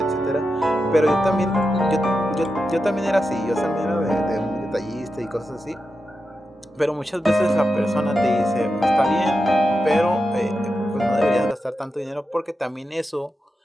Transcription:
grand piano
Already playing: D2 A2 F#3 A3 C#4 F#4 A4 D5 F#5 A5 B5 D6 F#6 A6
0.19 C#4
0.42 F#4
0.62 A3 B4 E5 G#5 B5
0.85 A2
1.07 C2 D5 G5 A#5 D6
1.32 G2
1.54 G3 C5 F5 G#5 C6
1.79 A#3 A#4 D#5 G5 A#5
2.03 C4 D5 G5 A#5 D6
2.30 D#4
2.55 C4 C5 F5 G#5 C6
2.82 A#3
3.05 C4 A#4 D#5 G5 A#5
3.32 D#4
3.56 A#3 G#4 D5 F5 G#5
3.84 G2
4.06 A#1 G#3 C4 C#4 D#4 A#5
4.10 A#4 D#5 G5
7.25 G#2 C5 D#5
7.49 C4
7.74 G3
7.95 C4
8.16 A#3 D5 F5
8.39 C4
8.60 D#4
8.82 C4 D#5 G5
9.04 G3 G5 A#5
9.26 D#4 F5 G#5
9.46 C4 D#5 G5
9.70 G3
9.91 G#2 F5 G#5
10.14 A#3
10.35 G3
10.56 A#3
10.80 G#3
11.00 A#3 D5 F5
11.22 D#4 C5 D#5
11.44 C4

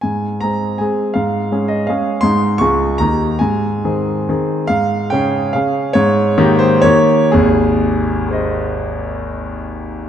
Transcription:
grand piano
0.01 G#2 G#5
0.41 G#3 C4 G#4 A#5
0.78 G#3 C4 G#4 G#5
1.14 G#2 F5
1.52 G#3 C#4 G#4
1.68 D#5
1.87 G#3 C#4 G#4 F5
2.21 G#2 G#3 D#4 G#4 C6
2.58 C#2 G#3 F4 G#4 C#6
2.98 D#2 D#3 D#4 G4 A#5
3.39 G#2 G#5
3.84 D#3 C4 G#4
4.29 D#3 C4 G#4
4.67 G#2 F5
5.10 C#3 C#4 G#4 G5
5.53 C#3 C#4 G#4 F5
5.93 G#2 C#5
6.38 D#3 A#3 G4
6.59 C5
6.82 D#3 A#3 G4 C#5
7.32 G#1 D#2 G#4
8.29 G#4 C5
8.33 D#5

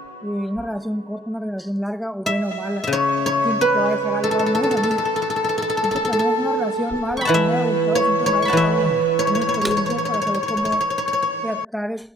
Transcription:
guzheng
Already playing: A4
2.26 E5
2.84 C#3 E5
2.93 C#5
3.26 C#5
3.61 B4
4.24 A4
4.31 A4
4.39 A4
4.46 A4
4.55 A4
4.63 A4
4.71 A4
4.77 A4
4.83 A4
4.91 A4
4.98 A4
5.05 A4
5.16 A4
5.22 A4
5.30 A4
5.36 A4
5.44 A4
5.49 A4
5.58 A4
5.62 A4
5.70 A4
5.77 A4
5.84 A4
5.91 A4
5.96 A4
6.05 A4
6.13 A4
6.19 A4
7.17 C#6
7.21 B5
7.25 E3 F#5 A5
7.34 E5
7.95 C#5
8.26 C#5
8.42 B5 C#6
8.48 F#5 A5
8.53 E3
8.57 E5
9.19 C#5
9.27 C#5
9.35 C#5
9.41 C#5
9.49 C#5
9.54 C#5
9.61 C#5
9.71 C#5
9.77 C#5
9.86 C#5
9.90 C#5
9.98 C#5
10.05 C#5
10.14 C#5
10.22 C#5
10.27 C#5
10.34 C#5
10.43 C#5
10.48 C#5
10.57 C#5
10.65 C#5
10.72 C#5
10.81 C#5
10.90 C#5
10.98 C#5
11.08 C#5
11.13 C#5
11.22 C#5

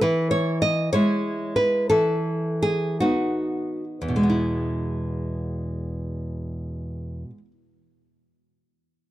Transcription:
nylon-string guitar
0.01 E3 B4
0.31 C#5
0.62 D#5
0.93 G#3 E4 C#5
1.56 B4
1.90 E3 A4
2.62 G#4
3.00 B3 D#4 F#4
4.02 E2
4.08 B2
4.16 G#3
4.23 B3
4.30 E4

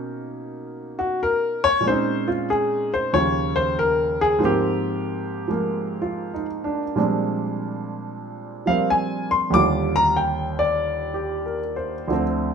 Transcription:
grand piano
Already playing: B2 A#3 C#4 D#4
0.99 F#4
1.23 A#4
1.64 C#5
1.81 A#2 G#3
1.86 C4 C#4 C5
1.91 D#4
2.28 F4
2.50 G#4
2.94 C5
3.13 D#2 C#3 F3 F4 C#5
3.56 C5
3.79 A#4
4.21 G#4
4.39 G#2 F3 A#3
4.43 C4 G4
5.48 F3 G#3 A#3
6.02 F4
6.34 D#4
6.64 D4
6.96 A#2 F3 G3 G#3 C4 D4
8.66 F3 G3 A#3 C4 F5
8.90 G#5
9.31 C6
9.50 D#2 D3 G3 D6
9.55 F4
9.96 A#5
10.17 G5
10.59 D5
11.14 G4
11.45 A#4
11.76 C5
12.08 D2 D3 F3
12.13 C4

